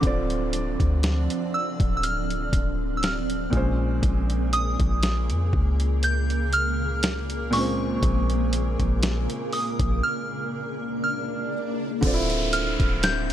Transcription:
Already playing: F3 C4 D4 D6, downlifter
0.00 D1 D3 C4 D5, kick, closed hi-hat
0.05 F4 D5
0.30 closed hi-hat
0.53 closed hi-hat
0.80 D2, kick, closed hi-hat
1.03 snare, closed hi-hat
1.30 closed hi-hat
1.54 E6
1.80 D1, kick, closed hi-hat
1.97 E6
2.03 F6, closed hi-hat
2.30 closed hi-hat
2.53 D1, kick, closed hi-hat
2.97 E6
3.03 F6, snare, closed hi-hat
3.30 closed hi-hat
3.50 A#1 A#2 C#3 G#3 A#3 G#4 A#4, kick, closed hi-hat
3.54 C#4 C5
4.03 A#1, kick, closed hi-hat
4.30 closed hi-hat
4.53 D#6, closed hi-hat
4.80 A#1, kick, closed hi-hat
5.03 snare, closed hi-hat
5.30 F2, closed hi-hat
5.53 C#2, kick
5.80 closed hi-hat
6.03 G6, closed hi-hat
6.30 closed hi-hat
6.53 F6, closed hi-hat
7.03 snare, closed hi-hat
7.30 closed hi-hat
7.50 A#2 G#3 C#6, open hi-hat
7.55 C4 C#4
8.02 A#1, kick, closed hi-hat, swell
8.30 closed hi-hat
8.53 closed hi-hat
8.80 A#1, kick, closed hi-hat
9.03 snare, closed hi-hat
9.30 closed hi-hat
9.53 D#6, open hi-hat
9.80 A#1, kick, closed hi-hat
10.03 F6
11.04 F6
12.01 D1 D3 F3 C4 D4 F4, kick, closed hi-hat, downlifter
12.07 D5
12.14 E4
12.30 closed hi-hat
12.53 F6, closed hi-hat
12.80 D1, kick, closed hi-hat
13.03 G6, snare, closed hi-hat

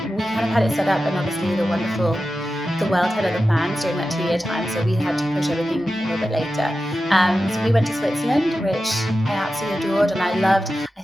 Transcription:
0.20 A3 A4
0.36 A2 A3
0.54 A2
0.71 D3 D4
1.25 E3 E4
1.42 G2 G3
1.77 A2 A3
1.96 A2
2.13 D3 D4
2.66 E3 E4
2.86 muted distorted electric guitar stroke
3.03 A3 A4
3.20 A2 A3
3.38 A2
3.57 D3 D4
4.10 E3 E4
4.28 muted distorted electric guitar stroke
4.45 A3 A4
4.63 A2 A3
4.81 A2
4.99 D3 D4
5.51 E3 E4
5.69 muted distorted electric guitar stroke
5.87 A3 A4
6.04 A2 A3
6.23 A2
6.39 D3 D4
6.93 E3 E4
7.11 G2 G3
7.48 A2 A3
7.66 A2
7.83 D3 D4
8.37 E3 E4
8.55 muted distorted electric guitar stroke
8.73 A3 A4
8.90 A2 A3
9.08 A2
9.25 D3 D4
9.78 E3 E4
9.97 muted distorted electric guitar stroke
10.15 A3 A4
10.33 A2 A3
10.51 A2
10.69 D3 D4

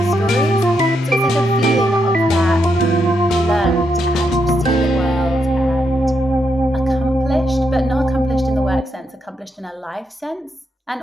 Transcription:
Already playing: G2 F3 B3 F4
0.13 G4
0.28 A2 G4, snare, hi-hat pedal, ride
0.62 F4, ride
0.79 C3 E4, ride
1.12 G4
1.28 A#2, snare, hi-hat pedal, ride
1.63 A#3 E4 G4 A4, snare, ride
1.79 A2
2.15 E4
2.29 F2, snare, hi-hat pedal, ride
2.64 F4, ride
2.80 G2 F3 B3 E4, ride
3.30 E2, snare, hi-hat pedal, ride
3.64 E2 F3 B3 E4, kick
3.81 D2
3.98 snare
4.15 snare
4.31 B1, hi-hat pedal, high tom
4.49 high tom
4.65 C2 A#3 C4 E4 A4, kick, crash

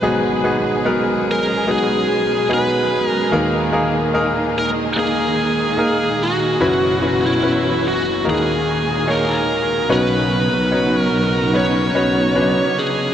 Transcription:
Already playing: B2 F#3 G#3 B3 D#4 F#4 G#4 B4
0.03 G#1 G#2 B3 C#4 D#4 F#4 G#4
0.44 B3 D#4 F#4 G#4
0.85 B3 D#4 F#4 A#4
1.31 A#4
1.67 B3 D#4 F#4 G#4
1.71 G#4
2.49 B3 D#4 F#4 G#4
2.54 B4
3.07 A#4
3.32 D#2 A#2 D#3 A#3 D#4 G#4 A#4
3.72 A#3 D#4 G#4 A#4
4.13 A#3 D#4 G#4 A#4
4.58 A#4
4.96 A#3 D#4 G#4 A#4
5.77 A#3 D#4 G#4 A#4
6.23 F#4
6.60 F#1 F#2 B2 E3 F#3 C#4 E4 F#4 B4
7.02 C#4 E4 F#4 B4
7.26 E4
7.43 C#4 E4 F#4 B4
7.88 F#4
8.24 D#2 A#2 D#3 G#3 A#3 D#4 G#4 A#4
8.30 G#4
9.07 A#3 D#4 G#4 A#4 C#5
9.89 B1 B2 C#3 F#3 B3 C#4 D#4 F#4 B4
10.51 B1
10.71 C#4 D#4 F#4 C#5
11.01 A#4
11.13 B1
11.53 C#4 D#4 F#4 B4 C#5
11.95 B1 C#4 D#4 F#4 B4
12.35 C#4 D4 F#4 B4
12.42 D#4
12.79 G#4

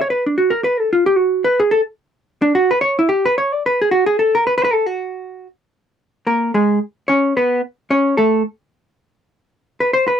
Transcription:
0.01 C#5
0.10 B4
0.26 D4
0.38 F#4
0.50 A#4
0.64 B4
0.80 A4
0.93 F4
1.06 G4
1.17 F#4
1.44 B4
1.60 G#4
1.71 A4
2.42 D4
2.55 F#4
2.71 B4
2.81 C#5
2.99 E4
3.09 G4
3.25 B4
3.38 C#5
3.53 D5
3.66 B4
3.81 G#4
3.91 F#4
4.06 G#4
4.19 A4
4.35 A#4
4.47 B4
4.58 C#5
4.64 B4
4.73 A4
4.86 F#4
6.27 A#3 A#4
6.54 G#3 G#4
7.08 C#4 C#5
7.37 B3 B4
7.90 C#4 C#5
8.17 A3 A4
9.80 B4
9.93 C5
10.08 B4

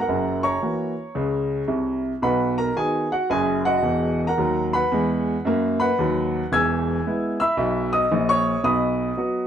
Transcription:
0.00 A#4 F#5 A#5
0.08 F#1 F#2
0.43 C#5 A#5 C#6
0.62 E3 A#3 F#4
1.15 C#2 C#3
1.68 C2 C3
2.22 B1 B2 B4 F#5 B5
2.58 A#4 A#5
2.76 D#3 B3 F#4 G#4 G#5
3.12 F#4 F#5
3.30 F#1 F#2 G#4 G#5
3.65 F#4 D#5 F#5
3.83 E1 E2
4.27 A#4 F#5 A#5
4.38 D#2 F#3
4.73 B4 F#5 B5
4.92 E2 G#3
5.45 F#2 A#3
5.80 B4 F#5 B5
5.99 D#2 F#3
6.52 E1 E2 G#5 E6 G#6
7.07 G#3 B3 E4
7.40 E5 B5 E6
7.57 B1 B2
7.93 D#5 D#6
8.12 A#1 A#2
8.29 C#5 C#6
8.64 B1 B2 D#5 B5 D#6
9.17 F#3 B3 F#4

